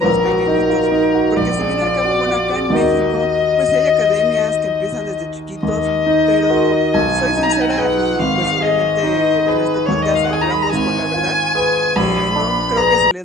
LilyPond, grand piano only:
\new Staff \with { instrumentName = "Grand piano" } { \time 6/8 \key ees \minor \tempo 4. = 47 bes,,16 ges'16 ees'16 f'16 ees'16 ges'16 bes,,16 aes'16 f'16 ges'16 f'16 aes'16 | <ees, ees' ges' bes'>2. | ees,8 ees'8 <ges' bes'>8 ces,8 ees'8 <aes' ces''>8 | aes,,8 aes'8 ees'8 aes'8 ees,8 aes'8 |
aes,,8 f'8 <aes' ces''>8 bes,,8 d'8 <aes' ces''>8 | }